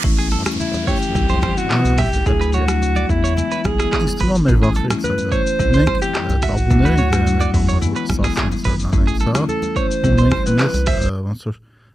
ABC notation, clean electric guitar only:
X:1
M:4/4
L:1/16
Q:1/4=108
K:A
V:1 name="Clean electric guitar"
z G A z3 c z2 =c c z3 e z | z B c z2 d z c z B z G G z B z | z G A z3 c z2 =c c z3 e z | z B c z2 d z c z B z G G z B z |
z G A z3 c z2 =c c z3 e z |]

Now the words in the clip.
հարց եմ տալի, ասում եմ բաները, Ա. հետո հետաքրքիր է։ ինձ թվում է մեր վախերից է գալի։ Մենք տաբուներ ենք դրել մեր համար, որ սա սենց է, նա նենց է, ու մենք մեզ ոնց որ